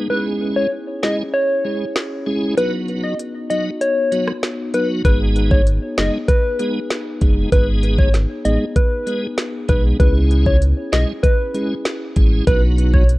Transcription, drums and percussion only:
1.03 snare
1.96 snare
2.58 closed hi-hat
2.88 closed hi-hat
3.19 closed hi-hat
3.50 closed hi-hat
3.81 closed hi-hat
4.12 closed hi-hat
4.28 cross-stick
4.43 snare, closed hi-hat
4.74 closed hi-hat
5.05 kick, closed hi-hat
5.36 closed hi-hat
5.51 kick
5.67 closed hi-hat
5.98 snare, closed hi-hat
6.29 kick, closed hi-hat
6.60 closed hi-hat
6.90 snare, closed hi-hat
7.21 kick, closed hi-hat
7.52 kick, closed hi-hat
7.83 closed hi-hat
7.99 kick
8.14 snare, closed hi-hat
8.45 closed hi-hat
8.76 kick, closed hi-hat
9.07 closed hi-hat
9.38 snare, closed hi-hat
9.69 kick, closed hi-hat
10.00 kick, closed hi-hat
10.31 closed hi-hat
10.46 kick
10.62 closed hi-hat
10.93 snare, closed hi-hat
11.23 kick, closed hi-hat
11.54 closed hi-hat
11.85 snare, closed hi-hat
12.16 kick, closed hi-hat
12.47 kick, closed hi-hat
12.78 closed hi-hat
12.94 kick
13.09 closed hi-hat

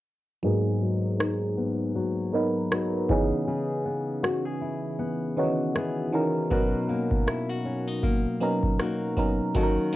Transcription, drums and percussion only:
1.20 cross-stick
2.72 cross-stick
3.09 kick
4.24 cross-stick
5.76 cross-stick
6.51 kick
7.11 kick
7.28 cross-stick
8.03 kick
8.63 kick
8.80 cross-stick
9.17 kick
9.55 kick, closed hi-hat
9.93 closed hi-hat

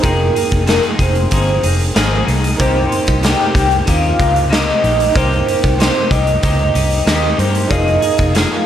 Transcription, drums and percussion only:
0.03 kick, closed hi-hat
0.36 closed hi-hat
0.51 kick, closed hi-hat
0.67 snare, closed hi-hat
0.83 closed hi-hat
0.99 kick, closed hi-hat
1.15 closed hi-hat
1.31 kick, closed hi-hat
1.63 closed hi-hat
1.79 closed hi-hat
1.96 snare, closed hi-hat
2.28 closed hi-hat
2.44 closed hi-hat
2.59 kick, closed hi-hat
2.92 closed hi-hat
3.07 kick, closed hi-hat
3.23 snare, closed hi-hat
3.55 kick, closed hi-hat
3.71 closed hi-hat
3.87 kick, closed hi-hat
4.20 kick, closed hi-hat
4.36 closed hi-hat
4.52 snare, closed hi-hat
4.84 closed hi-hat
5.00 closed hi-hat
5.16 kick, closed hi-hat
5.33 closed hi-hat
5.48 closed hi-hat
5.64 kick, closed hi-hat
5.80 snare, closed hi-hat
6.11 kick, closed hi-hat
6.27 closed hi-hat
6.43 kick, closed hi-hat
6.75 closed hi-hat
6.90 closed hi-hat
7.07 snare, closed hi-hat
7.39 closed hi-hat
7.55 closed hi-hat
7.70 kick, closed hi-hat
7.88 closed hi-hat
8.02 closed hi-hat
8.18 kick, closed hi-hat
8.35 snare, closed hi-hat

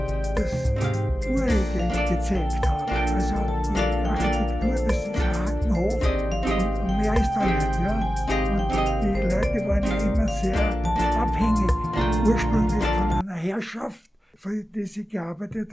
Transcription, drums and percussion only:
0.08 shaker
0.24 open hi-hat, shaker
0.36 kick, cross-stick, open hi-hat, shaker
0.52 high conga, low conga
0.65 kick, shaker
0.81 open hi-hat, low conga, shaker
0.93 open hi-hat, high conga, shaker
1.09 kick
1.22 shaker
1.37 open hi-hat, high conga, shaker
1.50 kick, open hi-hat, crash, shaker
1.66 shaker
1.78 low conga
1.94 open hi-hat, low conga, shaker
2.06 open hi-hat, shaker
2.22 shaker
2.50 open hi-hat, shaker
2.63 kick, cross-stick, open hi-hat, shaker
2.79 shaker
3.07 open hi-hat, shaker
3.20 open hi-hat, shaker
3.36 shaker
3.48 low conga
3.64 open hi-hat, shaker
3.77 open hi-hat, shaker
3.92 shaker
4.05 low conga
4.20 open hi-hat, low conga, shaker
4.33 open hi-hat, shaker
4.48 shaker
4.77 open hi-hat, shaker
4.89 kick, cross-stick, open hi-hat, shaker
5.05 shaker
5.18 kick
5.34 open hi-hat, shaker
5.46 open hi-hat, shaker
5.61 kick, shaker
5.90 open hi-hat, shaker
6.03 kick, open hi-hat, shaker
6.19 shaker
6.31 low conga
6.47 open hi-hat, low conga, shaker
6.59 open hi-hat, shaker
6.75 shaker
7.03 open hi-hat, shaker
7.16 kick, cross-stick, open hi-hat, shaker
7.32 shaker
7.60 open hi-hat, shaker
7.73 open hi-hat, shaker
7.89 shaker
8.01 low conga
8.16 open hi-hat, shaker
8.30 open hi-hat, shaker
8.45 shaker
8.58 low conga
8.73 open hi-hat, low conga, shaker
8.86 open hi-hat, shaker
9.02 shaker
9.30 open hi-hat, shaker
9.42 kick, cross-stick, open hi-hat, shaker
9.58 shaker
9.70 kick
9.86 open hi-hat, shaker
9.99 open hi-hat, shaker
10.14 kick, shaker
10.43 open hi-hat, shaker
10.55 kick, open hi-hat, shaker
10.71 high bongo, shaker
10.84 high conga, low conga
10.99 open hi-hat, high bongo, low conga, shaker
11.12 open hi-hat, shaker
11.28 high conga, shaker
11.40 high bongo
11.56 open hi-hat, shaker
11.69 kick, cross-stick, open hi-hat, high bongo, shaker
11.84 high conga, shaker
11.97 low conga
12.12 open hi-hat, high bongo, shaker
12.25 open hi-hat, high conga, shaker
12.40 high bongo, shaker
12.53 low conga
12.69 open hi-hat, high conga, shaker
12.82 open hi-hat, high bongo, shaker
12.98 shaker
13.10 high bongo, high conga, low conga

